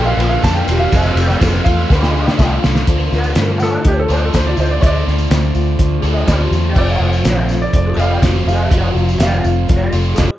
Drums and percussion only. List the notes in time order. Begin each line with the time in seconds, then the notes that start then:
0.20 ride, tambourine
0.44 kick, snare, ride, tambourine
0.68 ride, tambourine
0.92 kick, ride, tambourine
1.05 snare
1.17 ride, tambourine
1.30 snare
1.41 kick, snare, ride, tambourine
1.54 snare
1.66 kick, ride, tambourine
1.90 kick, snare, tambourine
2.03 snare
2.15 tambourine
2.28 snare
2.39 kick, snare, tambourine
2.64 snare, tambourine
2.75 snare
2.87 kick, closed hi-hat
2.99 tambourine
3.12 snare, tambourine
3.24 tambourine
3.35 snare, closed hi-hat, tambourine
3.60 snare, tambourine
3.85 kick, closed hi-hat, tambourine
4.10 tambourine
4.34 kick, snare, closed hi-hat, tambourine
4.45 tambourine
4.57 tambourine
4.83 kick, closed hi-hat
4.95 tambourine
5.08 snare
5.18 tambourine
5.31 snare, closed hi-hat, tambourine
5.55 tambourine
5.67 tambourine
5.79 kick, closed hi-hat, tambourine
6.04 tambourine
6.28 kick, snare, closed hi-hat, tambourine
6.40 tambourine
6.53 tambourine
6.76 kick, crash
6.89 tambourine
7.01 tambourine
7.13 tambourine
7.25 snare, closed hi-hat, tambourine
7.49 snare, tambourine
7.62 tambourine
7.73 kick, closed hi-hat, tambourine
7.99 tambourine
8.22 kick, snare, closed hi-hat, tambourine
8.37 tambourine
8.48 tambourine
8.71 kick, closed hi-hat, tambourine
8.97 tambourine
9.09 tambourine
9.20 snare, closed hi-hat, tambourine
9.34 tambourine
9.44 tambourine
9.68 kick, closed hi-hat, tambourine
9.92 tambourine
10.05 tambourine
10.16 kick, snare, closed hi-hat, tambourine